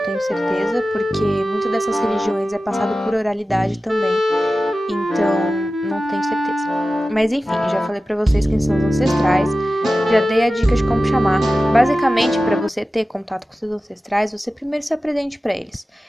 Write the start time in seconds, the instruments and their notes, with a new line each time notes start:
Already playing: clarinet D5
0.15 clarinet C5
0.29 accordion F3 D4, clarinet A#4
0.73 clarinet A4
1.10 tuba G1, clarinet G4
1.89 accordion G3 A#3 D4
2.69 accordion G3 A#3 C4
3.49 tuba A#1
3.89 clarinet A4
4.29 accordion F3 A#3 D4
4.73 clarinet G4
4.91 clarinet F4
5.08 accordion F3 A#3 D4, clarinet E4
5.71 clarinet E4
5.91 clarinet D4
6.66 accordion F3 A3 D4
7.46 accordion F3 A3 E4
8.27 tuba D2, kick, closed hi-hat
8.66 clarinet E4
9.04 accordion F3 A3 D4, clarinet F4, snare, closed hi-hat
9.46 clarinet G4
9.82 accordion F3 A3 C#4, clarinet A4, snare, closed hi-hat
10.05 clarinet A4
10.46 clarinet A#4
10.63 tuba D2, clarinet G4, kick, closed hi-hat
11.40 accordion F3 A3 D4, snare, closed hi-hat
11.83 clarinet F4
12.18 accordion F3 A3 D4, clarinet E4, snare, closed hi-hat
12.60 clarinet D4